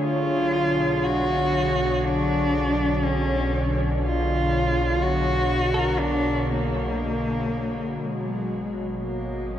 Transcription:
Already playing: analog synth pad D3 C#5, synth drone F#3 G#4, clean electric guitar E5
0.02 sub bass B1, cello F4
0.60 analog synth pad B2
1.03 cello F#4
2.04 cello D4
3.04 cello C#4
4.06 cello F4
5.02 cello F#4
5.74 clean electric guitar A#4
5.99 cello D4
6.51 cello A#3
8.01 sub bass G#1, analog synth pad F#3, cello G#3
9.02 cello A#3
9.12 analog synth pad D#5
9.52 cello C#4, analog synth pad D#4

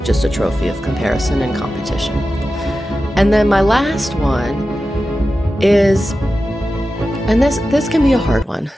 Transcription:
0.09 cello section C#2, tuba C#2, double bass section C#2, trombone section E3 G#3, viola section G#3 C#4, french horn section C#4 E4, violin section C#4 C#5, taiko
0.34 double bass section C#2, tuba C#2, cello section C#2, viola section G#3 C#4, violin section E4 E5
0.47 cello section C#2, viola section G#3 C#4, taiko
0.60 double bass section C#2, tuba C#2, cello section C#2, viola section G#3 C#4
0.86 double bass section C#2, tuba C#2, cello section C#2, viola section G#3 C#4, violin section F#4 F#5
0.99 cello section C#2, viola section G#3 C#4
1.12 tuba C#2, double bass section C#2, cello section C#2, viola section G#3 C#4, taiko
1.25 cello section C#2, viola section G#3 C#4, taiko low
1.37 tuba C#2, double bass section C#2, cello section C#2, viola section G#3 C#4
1.50 cello section C#2, viola section G#3 C#4
1.61 tuba C#2, double bass section C#2, cello section C#2, viola section G#3 C#4, violin section E4 E5
1.75 cello section C#2, viola section G#3 C#4
1.88 tuba C#2, cello section C#2, double bass section C#2, viola section G#3 C#4, taiko
2.02 cello section C#2, viola section G#3 C#4
2.14 tuba C#2, cello section C#2, double bass section C#2, viola section G#3 C#4, taiko
2.27 taiko low
2.39 tuba C#2, cello section C#2, double bass section C#2, viola section G#3 C#4
2.51 cello section C#2, viola section G#3 C#4
2.65 tuba C#2, cello section C#2, double bass section C#2, viola section G#3 C#4, taiko low
2.90 cello section C#2, tuba C#2, double bass section C#2, viola section G#3 C#4
3.04 cello section C#2, viola section G#3 C#4, taiko low
3.16 tuba C#2, cello section C#2, double bass section C#2, trombone section E3 G#3, viola section G#3 C#4, violin section C#4 C#5, french horn section C#4 E4, taiko
3.42 cello section C#2, tuba C#2, double bass section C#2, viola section G#3 C#4
3.55 cello section C#2, viola section G#3 C#4, taiko
3.66 cello section C#2, tuba C#2, double bass section C#2, viola section G#3 C#4
3.92 cello section C#2, tuba C#2, double bass section C#2, violin section G#3 G#4, viola section G#3 C#4
4.05 cello section C#2, viola section G#3 C#4
4.18 tuba C#2, cello section C#2, double bass section C#2, viola section G#3 C#4, taiko
4.31 cello section C#2, viola section G#3 C#4, taiko low
4.44 cello section C#2, tuba C#2, double bass section C#2, viola section G#3 C#4
4.56 cello section C#2, viola section G#3 C#4
4.68 tuba C#2, cello section C#2, double bass section C#2, violin section G#3 G#4, viola section G#3 C#4
4.82 cello section C#2, viola section G#3 C#4
4.94 cello section C#2, tuba C#2, double bass section C#2, viola section G#3 C#4, taiko
5.07 cello section C#2, viola section G#3 C#4
5.19 cello section C#2, double bass section C#2, tuba C#2, viola section G#3 C#4, taiko
5.33 taiko low
5.44 cello section C#2, tuba C#2, double bass section C#2, viola section G#3 C#4, taiko low-mid
5.58 cello section C#2, viola section G#3 C#4, taiko low-mid
5.69 tuba C#2, cello section C#2, double bass section C#2, viola section G#3 C#4, taiko high
5.84 taiko mid
5.94 tuba C#2, cello section C#2, double bass section C#2, viola section G#3 C#4, violin section E4 E5, taiko low-mid
6.08 cello section C#2, viola section G#3 C#4, taiko low
6.21 tuba A1, double bass section A1, cello section A2, trombone section E3 A3, viola section A3 C#4, french horn section C#4 E4, violin section E4 E5, taiko
6.47 tuba A1, double bass section A1, cello section A2, viola section A3 C#4
6.60 cello section A2, viola section A3 C#4, taiko
6.73 tuba A1, double bass section A1, cello section A2, viola section A3 C#4
6.98 tuba A1, double bass section A1, cello section A2, viola section A3 C#4, violin section A4 A5
7.13 cello section A2, viola section A3 C#4
7.24 tuba A1, double bass section A1, cello section A2, viola section A3 C#4, taiko
7.37 cello section A2, viola section A3 C#4, taiko low
7.50 tuba A1, double bass section A1, cello section A2, viola section A3 C#4
7.62 cello section A2, viola section A3 C#4
7.73 tuba A1, double bass section A1, cello section A2, viola section A3 C#4, violin section A4 A5
7.88 cello section A2, viola section A3 C#4
8.00 tuba A1, double bass section A1, cello section A2, viola section A3 C#4, violin section B4 B5, taiko
8.13 cello section A2, viola section A3 C#4
8.25 tuba A1, double bass section A1, cello section A2, viola section A3 C#4, taiko
8.39 taiko low

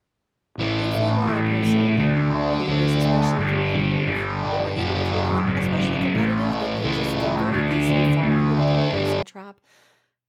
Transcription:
0.58 fingered electric bass A1, distorted electric guitar A2 E3 A3
0.94 distorted electric guitar A2 E3 A3
1.28 fingered electric bass A2, distorted electric guitar A2 E3 A3
1.62 distorted electric guitar A2 E3 A3
1.80 muted distorted electric guitar stroke
1.97 fingered electric bass D2, distorted electric guitar D3 A3 D4
2.16 distorted electric guitar A3 D4
2.31 distorted electric guitar D3 A3 D4
2.51 muted distorted electric guitar stroke
2.67 fingered electric bass D2, distorted electric guitar D3 A3 D4
3.02 distorted electric guitar D3 A3 D4
3.21 distorted electric guitar A3 D4
3.37 fingered electric bass G1, distorted electric guitar G2 D3 G3
3.73 distorted electric guitar G2 D3 G3
4.07 fingered electric bass G1, distorted electric guitar G2 D3 G3
4.42 distorted electric guitar G2 D3 G3
4.59 muted distorted electric guitar stroke
4.76 fingered electric bass F#1, distorted electric guitar F#2 C#3 F#3
4.94 distorted electric guitar C#3 F#3
5.11 distorted electric guitar F#2 C#3 F#3
5.29 muted distorted electric guitar stroke
5.45 fingered electric bass G#1, distorted electric guitar F#2 C#3 F#3
5.79 distorted electric guitar F#2 C#3 F#3
5.97 distorted electric guitar C#3 F#3
6.14 fingered electric bass A1, distorted electric guitar A2 E3 A3
6.50 distorted electric guitar A2 E3 A3
6.83 fingered electric bass C#2, distorted electric guitar A2 E3 A3
7.19 distorted electric guitar A2 E3 A3
7.36 muted distorted electric guitar stroke
7.52 fingered electric bass D2, distorted electric guitar D3 A3 D4
7.71 distorted electric guitar A3 D4
7.88 distorted electric guitar D3 A3 D4
8.07 muted distorted electric guitar stroke
8.22 fingered electric bass D2, distorted electric guitar D3 A3 D4
8.57 distorted electric guitar D3 A3 D4
8.74 distorted electric guitar A3 D4
8.91 fingered electric bass G1, distorted electric guitar G2 D3 G3

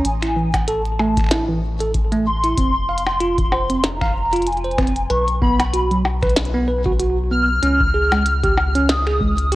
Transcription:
0.05 analog synth bass A1, soft synth lead G#5, closed hi-hat
0.22 tine electric piano E4, finger snap, closed hi-hat
0.36 tine electric piano E3
0.54 finger snap, kick, closed hi-hat, percussion blips
0.68 tine electric piano A4, soft synth lead A5, closed hi-hat
0.86 closed hi-hat
1.00 tine electric piano A3, percussion blips
1.17 finger snap, kick, closed hi-hat
1.20 finger snap
1.24 finger snap
1.26 finger snap
1.29 tine electric piano E4, finger snap, snare, closed hi-hat
1.49 tine electric piano E3
1.80 tine electric piano A4, closed hi-hat
1.94 kick, closed hi-hat
2.12 tine electric piano A3, closed hi-hat
2.26 soft synth lead C6
2.44 tine electric piano E4, closed hi-hat
2.57 analog synth bass F1, tine electric piano C4, kick, closed hi-hat
2.89 tine electric piano F5
2.98 closed hi-hat
3.07 finger snap, percussion blips
3.21 tine electric piano F4, closed hi-hat
3.38 kick, closed hi-hat
3.52 tine electric piano C5, percussion blips
3.70 tine electric piano C4, closed hi-hat
3.84 soft synth lead A#5, snare, closed hi-hat
4.01 tine electric piano F5, finger snap, kick
4.33 tine electric piano F4, closed hi-hat
4.36 closed hi-hat
4.42 closed hi-hat
4.47 soft synth lead G#5, closed hi-hat
4.53 closed hi-hat
4.57 closed hi-hat
4.65 tine electric piano C5, closed hi-hat
4.72 closed hi-hat
4.78 tine electric piano C4, finger snap, kick, closed hi-hat, percussion blips
4.87 closed hi-hat
4.96 closed hi-hat
5.10 analog synth bass B1, tine electric piano B4, soft synth lead C#6, closed hi-hat
5.28 closed hi-hat
5.42 tine electric piano B3, soft synth lead B5, kick
5.59 finger snap, closed hi-hat, percussion blips
5.73 tine electric piano F#4, closed hi-hat
5.91 tine electric piano F#3, closed hi-hat
6.05 percussion blips
6.22 tine electric piano B4, finger snap, kick, closed hi-hat
6.29 closed hi-hat
6.36 snare, closed hi-hat
6.45 closed hi-hat
6.54 tine electric piano B3
6.68 tine electric piano B4
6.86 tine electric piano F#4, kick
7.00 tine electric piano F#4, closed hi-hat
7.31 tine electric piano B3, soft synth lead F6
7.63 analog synth bass C#2, tine electric piano C#4, closed hi-hat
7.80 kick
7.94 tine electric piano G#4
8.12 tine electric piano G#3, finger snap, closed hi-hat, percussion blips
8.26 closed hi-hat
8.44 tine electric piano G4, kick, closed hi-hat
8.57 percussion blips
8.75 tine electric piano C#4, closed hi-hat
8.89 soft synth lead D#6, snare, closed hi-hat
9.07 tine electric piano G#4, finger snap
9.21 tine electric piano G#3, kick
9.38 closed hi-hat

